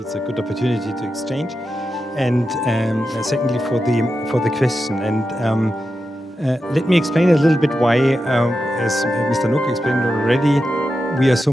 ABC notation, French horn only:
X:1
M:6/8
L:1/8
Q:3/8=74
K:Gm
V:1 name="French horn" clef=bass
B,6 | G,3 C3 | B,3 A,3 | G,4- G, z |
B,6 | G,6 | G,3 G,3 |]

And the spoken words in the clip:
it's a good opportunity to exchange, and um, uh, secondly for the for the question. And um, uh, let me explain a little bit why, uh, as Mr. Nook explained already, we are so